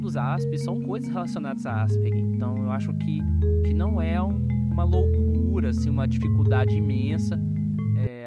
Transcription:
Already playing: F#2 A3
0.15 C#3
0.38 A#4
0.61 A#3
0.82 C4
1.04 A#3
1.25 G#3
1.47 A#3
1.68 G#2
1.90 G#4
2.12 G#3
2.34 A#3
2.57 G#3
2.79 D#3
3.01 G#3
3.20 E2
3.42 G#4
3.65 G#3
3.87 A#3
4.08 G#3
4.30 B2
4.50 G#3
4.71 E2
4.93 A4
5.14 A3
5.35 B3
5.57 A3
5.78 B2
6.01 A3
6.23 G#2
6.45 G#4
6.68 G#3
6.91 A#3
7.11 G#3
7.33 D#3
7.56 G#3
7.79 A2
8.04 G#4

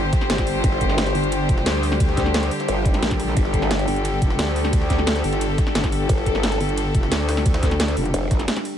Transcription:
Already playing: G1 D3 G3 D4 G4 C5 G5
0.13 kick, snare, closed hi-hat, ride
0.21 snare
0.30 G1, snare, closed hi-hat, ride
0.38 kick, snare, closed hi-hat
0.47 open hi-hat, ride
0.64 G1, kick, closed hi-hat, ride
0.72 snare
0.81 kick, closed hi-hat, ride
0.89 snare
0.98 snare, closed hi-hat, ride
1.07 snare, closed hi-hat
1.15 G1, open hi-hat, ride
1.24 closed hi-hat
1.32 closed hi-hat, ride
1.49 F1, kick, closed hi-hat, ride
1.58 snare
1.66 D2, snare, closed hi-hat, open hi-hat, ride
1.83 open hi-hat, ride
1.92 snare
2.00 kick, closed hi-hat, ride
2.09 snare
2.17 kick, snare, closed hi-hat, ride
2.26 snare
2.34 snare, closed hi-hat, ride
2.43 snare, closed hi-hat
2.51 open hi-hat, ride
2.60 snare, closed hi-hat
2.68 G1, closed hi-hat, ride
2.85 kick, closed hi-hat, ride
2.94 snare, ride
3.03 A#1, snare, closed hi-hat, ride
3.11 kick, snare, closed hi-hat, ride
3.20 open hi-hat, ride
3.28 snare
3.37 G1 A4, kick, closed hi-hat, ride
3.45 snare
3.54 kick, closed hi-hat, ride
3.62 snare
3.71 snare, closed hi-hat, ride
3.79 snare, closed hi-hat
3.88 G1, open hi-hat, ride
3.96 closed hi-hat
4.05 closed hi-hat, ride
4.22 F1, kick, closed hi-hat, ride
4.30 snare
4.39 D2, snare, closed hi-hat, open hi-hat, ride
4.56 open hi-hat, ride
4.64 snare
4.73 kick, closed hi-hat, ride
4.82 snare
4.90 kick, snare, closed hi-hat, ride
4.99 snare
5.07 snare, closed hi-hat, ride
5.16 snare, closed hi-hat
5.24 G1, open hi-hat, ride
5.33 snare, closed hi-hat
5.41 closed hi-hat, ride
5.58 kick, snare, closed hi-hat, ride
5.67 snare
5.75 G1, snare, closed hi-hat, ride
5.84 kick, snare, closed hi-hat
5.92 open hi-hat, ride
6.09 G1, kick, closed hi-hat, ride
6.18 snare
6.26 kick, closed hi-hat, ride
6.35 snare
6.43 snare, closed hi-hat, ride
6.52 snare, closed hi-hat
6.60 G1, open hi-hat, ride
6.69 closed hi-hat
6.78 closed hi-hat, ride
6.95 F1, kick, closed hi-hat, ride
7.03 snare
7.12 D2, snare, closed hi-hat, open hi-hat, ride
7.29 snare, open hi-hat, ride
7.37 snare
7.46 kick, closed hi-hat, ride
7.54 snare, ride
7.63 kick, snare, closed hi-hat
7.71 snare, ride
7.80 snare, closed hi-hat, ride
7.88 snare, closed hi-hat
7.97 F1, open hi-hat, ride
8.05 closed hi-hat
8.14 F1, closed hi-hat, ride
8.31 G1, kick, snare, closed hi-hat, ride
8.39 snare, closed hi-hat
8.48 snare, closed hi-hat, ride
8.57 snare, closed hi-hat
8.65 open hi-hat, ride

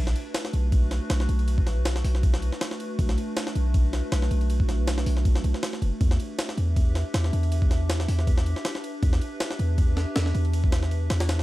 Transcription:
Already playing: B1
0.07 snare
0.16 ride
0.34 snare, ride
0.45 snare
0.53 B1, ride
0.72 kick, ride
0.91 snare, ride
1.10 B1, snare, ride
1.20 snare
1.29 B1, ride
1.39 ride
1.48 ride
1.58 kick
1.67 snare, ride
1.85 snare, ride
1.96 snare
2.04 B1, open hi-hat
2.15 snare
2.23 kick, ride
2.34 snare
2.42 ride
2.52 snare
2.61 snare, ride
2.71 snare
2.80 ride
2.99 B1, kick, ride
3.09 snare
3.18 ride
3.37 snare, ride
3.47 snare
3.55 B1, ride
3.74 kick, ride
3.93 snare, ride
4.12 B1, snare, ride
4.22 snare
4.31 B1, ride
4.41 ride
4.50 ride
4.60 kick
4.69 snare, ride
4.88 snare, ride
4.98 snare
5.06 B1, open hi-hat
5.17 snare
5.25 kick, ride
5.35 snare
5.44 B1, ride
5.54 snare
5.63 snare, ride
5.73 snare
5.82 F#1, ride
6.01 E2, kick, ride
6.11 snare
6.20 ride
6.39 snare, ride
6.49 snare
6.58 E2, ride
6.76 kick, ride
6.95 snare, ride
7.14 E2, snare, ride
7.24 snare
7.33 E2, ride
7.43 ride
7.52 ride
7.62 kick
7.71 snare, ride
7.90 snare, ride
8.00 snare
8.08 E2, open hi-hat
8.19 snare
8.27 kick, ride
8.38 snare
8.46 ride
8.56 snare
8.65 snare, ride
8.75 snare
8.84 ride
9.03 E2, kick, ride
9.13 snare
9.21 ride
9.40 snare, ride
9.51 snare
9.59 E2, ride
9.78 kick, ride
9.97 snare, ride
10.16 E2, snare, ride
10.26 snare
10.35 E2, ride
10.45 ride
10.53 ride
10.64 kick
10.72 snare, ride
10.83 snare
10.91 ride
11.10 E2, snare, ride
11.20 snare, ride
11.29 snare, ride
11.39 snare

